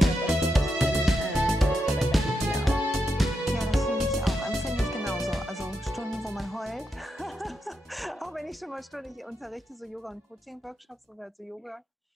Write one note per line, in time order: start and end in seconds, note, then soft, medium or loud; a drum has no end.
0.01 0.14 E2 loud
0.01 0.27 B4 loud
0.01 kick loud
0.01 snare loud
0.01 closed hi-hat medium
0.29 0.40 E2 medium
0.29 0.54 E5 loud
0.29 closed hi-hat medium
0.42 0.53 E2 medium
0.42 closed hi-hat medium
0.55 0.67 D2 loud
0.55 1.58 E4 medium
0.55 1.58 F#4 medium
0.55 1.58 A4 medium
0.55 1.58 D5 medium
0.55 1.31 E5 loud
0.55 kick loud
0.55 closed hi-hat medium
0.68 closed hi-hat soft
0.81 0.93 D2 medium
0.81 closed hi-hat medium
0.81 high tom medium
0.95 1.06 D2 medium
0.95 closed hi-hat medium
1.08 1.20 D1 loud
1.08 kick loud
1.08 snare loud
1.08 closed hi-hat medium
1.21 closed hi-hat soft
1.35 1.46 D1 medium
1.35 1.60 A4 medium
1.35 closed hi-hat medium
1.48 1.60 A1 medium
1.48 closed hi-hat medium
1.61 1.73 D2 loud
1.61 1.81 E4 medium
1.61 1.81 F#4 medium
1.61 1.81 A4 medium
1.61 1.86 C#5 loud
1.61 1.81 D5 medium
1.61 kick loud
1.61 closed hi-hat medium
1.75 closed hi-hat soft
1.88 1.99 D2 medium
1.88 2.15 B4 medium
1.88 closed hi-hat medium
2.01 2.13 D2 medium
2.01 closed hi-hat medium
2.01 high tom medium
2.14 2.26 D2 medium
2.14 2.39 A4 medium
2.14 kick loud
2.14 snare loud
2.14 closed hi-hat medium
2.28 high tom medium
2.40 2.52 A1 medium
2.40 2.66 G#4 medium
2.40 closed hi-hat medium
2.54 2.66 D2 medium
2.54 closed hi-hat medium
2.67 2.79 F#1 loud
2.67 3.71 C#4 medium
2.67 3.71 F#4 medium
2.67 3.71 A4 medium
2.67 3.17 A4 loud
2.67 3.71 C#5 medium
2.67 kick loud
2.67 closed hi-hat medium
2.94 3.06 F#1 medium
2.94 closed hi-hat medium
3.07 3.19 F#1 medium
3.07 closed hi-hat medium
3.20 3.32 F#1 loud
3.20 3.74 B4 medium
3.20 kick loud
3.20 snare loud
3.20 closed hi-hat medium
3.47 3.59 F#1 medium
3.47 closed hi-hat medium
3.61 3.72 F#1 medium
3.61 closed hi-hat medium
3.73 3.85 F#1 loud
3.73 3.94 C#4 medium
3.73 3.94 F#4 medium
3.73 3.94 A4 medium
3.73 3.94 C#5 medium
3.73 4.23 C#5 loud
3.73 kick loud
3.73 closed hi-hat medium
4.00 4.12 E1 medium
4.00 closed hi-hat medium
4.13 4.25 F#1 medium
4.13 closed hi-hat medium
4.27 4.38 F#1 loud
4.27 4.80 E5 loud
4.27 kick loud
4.27 snare loud
4.27 closed hi-hat medium
4.53 4.65 F#1 medium
4.53 closed hi-hat medium
4.67 4.78 F#1 medium
4.67 closed hi-hat medium
4.79 4.91 B1 loud
4.79 5.83 D4 medium
4.79 5.83 F#4 medium
4.79 5.83 A4 medium
4.79 5.83 B4 medium
4.79 5.59 D5 loud
4.79 kick loud
4.79 closed hi-hat medium
5.06 5.18 B1 medium
5.06 closed hi-hat medium
5.20 5.31 B1 medium
5.20 closed hi-hat medium
5.33 5.45 F#1 medium
5.33 kick loud
5.33 snare loud
5.33 closed hi-hat medium
5.60 5.71 F#1 medium
5.60 6.65 A4 loud
5.60 closed hi-hat medium
5.73 5.84 A1 medium
5.73 closed hi-hat medium
5.86 5.98 B1 medium
5.86 6.06 D4 medium
5.86 6.06 F#4 medium
5.86 6.06 A4 medium
5.86 6.06 B4 medium
5.86 kick loud
5.86 closed hi-hat medium
6.13 6.24 B1 medium
6.13 closed hi-hat medium
6.26 6.38 B1 medium
6.26 closed hi-hat medium
6.40 6.51 B1 loud
6.40 kick loud
6.40 snare loud
6.40 closed hi-hat medium
6.66 6.77 B1 medium
6.66 6.91 A4 medium
6.66 closed hi-hat medium
6.79 6.91 B1 medium
6.79 closed hi-hat medium
6.92 7.04 E2 loud
6.92 7.95 B3 medium
6.92 7.95 E4 medium
6.92 7.95 G#4 medium
6.92 7.45 B4 loud
6.92 7.95 B4 medium
6.92 kick loud
6.92 closed hi-hat medium
7.18 7.30 E2 medium
7.18 closed hi-hat medium
7.32 7.44 E2 medium
7.32 closed hi-hat medium
7.45 7.57 E2 loud
7.45 7.72 C#5 medium
7.45 kick loud
7.45 snare loud
7.45 closed hi-hat medium
7.71 7.84 E2 medium
7.71 7.98 B4 medium
7.71 closed hi-hat medium
7.85 7.97 E2 medium
7.85 closed hi-hat medium
7.98 8.10 E2 loud
7.98 8.19 B3 medium
7.98 8.19 E4 medium
7.98 8.19 G#4 medium
7.98 8.19 B4 medium
7.98 8.23 B4 medium
7.98 kick loud
7.98 closed hi-hat medium
8.25 8.37 D2 medium
8.25 8.52 C#5 medium
8.25 closed hi-hat medium
8.38 8.50 E2 medium
8.38 closed hi-hat medium
8.52 8.63 E2 medium
8.52 9.05 B4 medium
8.52 kick medium
8.52 snare loud
8.52 closed hi-hat medium
8.78 8.90 E2 medium
8.78 closed hi-hat medium
8.91 9.03 E2 medium
8.91 closed hi-hat medium
9.05 9.16 D2 loud
9.05 10.08 E4 medium
9.05 10.08 F#4 medium
9.05 9.54 F#4 medium
9.05 10.08 A4 medium
9.05 10.08 D5 medium
9.05 kick loud
9.05 closed hi-hat medium
9.18 closed hi-hat soft
9.31 9.43 D2 medium
9.31 closed hi-hat medium
9.45 9.56 D2 medium
9.45 kick soft
9.45 closed hi-hat medium
9.58 9.70 D1 loud
9.58 9.84 A4 medium
9.58 kick loud
9.58 snare medium
9.58 closed hi-hat medium
9.72 closed hi-hat soft
9.84 9.96 D1 medium
9.84 10.87 F4 medium
9.84 closed hi-hat medium
9.98 10.09 A1 medium
9.98 closed hi-hat medium
10.11 10.22 C#2 medium
10.11 10.31 C#4 medium
10.11 10.31 F4 medium
10.11 10.31 G#4 medium
10.11 10.31 C#5 medium
10.11 kick medium
10.11 closed hi-hat medium
10.24 closed hi-hat soft
10.37 10.49 G#1 medium
10.37 closed hi-hat medium
10.50 10.62 G#1 medium
10.50 11.14 C#4 medium
10.50 11.14 F4 medium
10.50 11.14 G#4 medium
10.50 11.14 F5 medium
10.50 closed hi-hat medium
10.64 10.75 C#2 medium
10.64 kick loud
10.64 snare loud
10.64 closed hi-hat medium
10.78 closed hi-hat soft
10.91 11.02 C#2 medium
10.91 closed hi-hat medium
11.04 11.15 C#2 medium
11.04 closed hi-hat medium